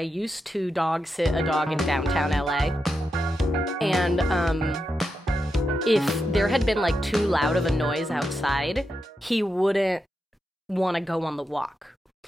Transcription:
1.25 D#2 C#4 F4 F#4 A#4, muted clean electric guitar stroke, kick, closed hi-hat
1.39 F#4 C#5 F5
1.52 F#4 C#5 F#5, closed hi-hat
1.66 D#3, muted clean electric guitar stroke
1.79 D#2 C#4 F4 F#4 C#5, muted clean electric guitar stroke, snare, clap, closed hi-hat, tambourine
1.93 muted clean electric guitar stroke
2.06 F#2 F#4 C#5 F5, kick, open hi-hat
2.20 muted clean electric guitar stroke
2.33 muted clean electric guitar stroke, kick, closed hi-hat
2.47 F#4 C#5 F5, closed hi-hat
2.59 C#2 F#4 C#5 F#5, kick, closed hi-hat
2.74 muted clean electric guitar stroke
2.86 D#2, snare, clap, closed hi-hat, tambourine
3.01 muted clean electric guitar stroke
3.13 E2 F#4 C#5 F5, open hi-hat
3.27 muted clean electric guitar stroke
3.40 D#2 C#4 F4 F#4 A#4, muted clean electric guitar stroke, kick, closed hi-hat
3.54 F#4 C#5 F5
3.67 F#4 C#5 F#5, closed hi-hat
3.81 D#3, muted clean electric guitar stroke
3.93 D#2 C#4 F4 F#4 A#4, muted clean electric guitar stroke, snare, clap, closed hi-hat, tambourine
4.08 muted clean electric guitar stroke
4.20 D#2 F#4 C#5 F5, kick, open hi-hat
4.34 muted clean electric guitar stroke
4.47 muted clean electric guitar stroke, kick, closed hi-hat
4.61 C#2 F#4 C#5 F5
4.74 F#4 C#5 F#5, closed hi-hat
4.88 D#2, muted clean electric guitar stroke
5.01 snare, clap, closed hi-hat, tambourine
5.15 muted clean electric guitar stroke
5.27 D2 F#4 C#5 F5, kick, open hi-hat
5.41 muted clean electric guitar stroke
5.54 C#2 D#4 F4 G#4 B4, muted clean electric guitar stroke, kick, closed hi-hat
5.68 D#4 F4 B4
5.81 D#4 F4 C#5, closed hi-hat
5.95 C#3, muted clean electric guitar stroke, closed hi-hat
6.07 D#2 D#4 E4 G#4 B4, muted clean electric guitar stroke, snare, clap, closed hi-hat, tambourine
6.14 F4
6.22 muted clean electric guitar stroke
6.34 F2 D#4 F4 B4, kick, open hi-hat
6.49 muted clean electric guitar stroke
6.61 muted clean electric guitar stroke, kick, closed hi-hat
6.75 D#4 F4 B4
6.88 C#2 D#4 F4 C#5, kick, closed hi-hat
7.02 muted clean electric guitar stroke
7.15 D#2, snare, clap, closed hi-hat, tambourine
7.29 muted clean electric guitar stroke
7.41 B1 D#4 F#4 A#4 C#5, open hi-hat
7.56 muted clean electric guitar stroke
7.68 B1, muted clean electric guitar stroke, kick, closed hi-hat
7.82 D#4 A#4 C#5
7.95 D#4 A#4 D#5, closed hi-hat
8.09 B2, muted clean electric guitar stroke
8.22 C#2 D#4 F#4 A#4 C#5, muted clean electric guitar stroke, snare, clap, closed hi-hat, tambourine
8.36 muted clean electric guitar stroke
8.49 B1 D#4 A#4 C#5, kick, closed hi-hat
8.63 muted clean electric guitar stroke
8.76 muted clean electric guitar stroke, kick, closed hi-hat
8.89 C#2 D#4 A#4 C#5
9.03 D#4 A#4 D#5, closed hi-hat
9.16 A#1, muted clean electric guitar stroke
9.29 snare, tambourine
9.43 muted clean electric guitar stroke, snare
9.56 C2 D#4 A#4 C#5, snare
9.71 muted clean electric guitar stroke, snare

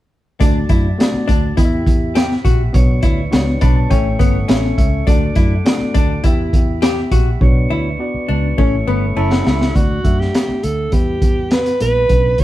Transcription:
0.40 D2 A3 D4 F#4 D5 A5, kick, closed hi-hat
0.69 F#2 E4, kick, closed hi-hat
0.98 A3 D4 F#4 D5, snare, closed hi-hat
1.14 muted fingered electric bass stroke
1.28 D2 D4, kick, closed hi-hat
1.57 E2 B3 E4 G4 D#5 E5 B5, kick, closed hi-hat
1.65 E5
1.86 E2, kick, closed hi-hat
2.15 G4, snare, closed hi-hat
2.32 snare
2.45 A#1 F#4, kick, closed hi-hat
2.73 B1 B3 D4 F#4 B4 C#5 C#6, kick, closed hi-hat
3.03 D2 E4, kick, closed hi-hat
3.31 C#2 B3 D4 F#4 C#5, snare, closed hi-hat
3.61 B1 D4 B5, kick, closed hi-hat
3.76 A5
3.90 A1 A3 C#4 E4 A4 C#5 E5 G5, kick, closed hi-hat
4.19 G1 B3 F#5, kick, closed hi-hat
4.48 A1 C#4 E5, snare, closed hi-hat
4.78 C#2 E5, kick, closed hi-hat
5.07 D2 A3 D4 F#4 D5 F#5 D6, kick, closed hi-hat
5.35 F#2 E4, kick, closed hi-hat
5.64 A3 D4 F#4 D5, snare, closed hi-hat
5.80 muted fingered electric bass stroke
5.94 D2 D4, kick, closed hi-hat
6.24 E2 B3 E4 G4 E5 B5, kick, closed hi-hat
6.53 E2, kick, closed hi-hat
6.82 G4, snare, closed hi-hat
7.11 A#1 F#4, kick, closed hi-hat
7.41 B1 B3 D4 F#4 B4 C#5 C#6, kick
7.70 D2 E4
7.99 B3 D4 F#4 D5
8.14 muted fingered electric bass stroke
8.28 C#2 D4
8.57 A1 A3 C#4 E4 A4 C#5 E5, kick
8.87 G1 B3 B5
9.17 F#1 C#4 E4 A5
9.31 F#5, snare
9.46 C#2 E5, snare
9.61 snare
9.74 D2 A3 D4 F#4 D5, kick, closed hi-hat
10.03 F#2 A3 D4 E5 F#5, kick, closed hi-hat
10.20 G4, snare
10.35 snare, closed hi-hat
10.49 muted fingered electric bass stroke
10.63 D2 A4, closed hi-hat
10.91 E2 G3 B3 E4 G4 B4, kick, closed hi-hat
11.22 E2, kick, closed hi-hat
11.51 B4, snare, closed hi-hat
11.66 snare, closed hi-hat
11.80 A#1 G3 B3 E4 B4, closed hi-hat
12.08 B1 F#3 C#4 D4 B4, kick, closed hi-hat
12.37 D2 F#3 C#4 D4 F#4, kick, closed hi-hat

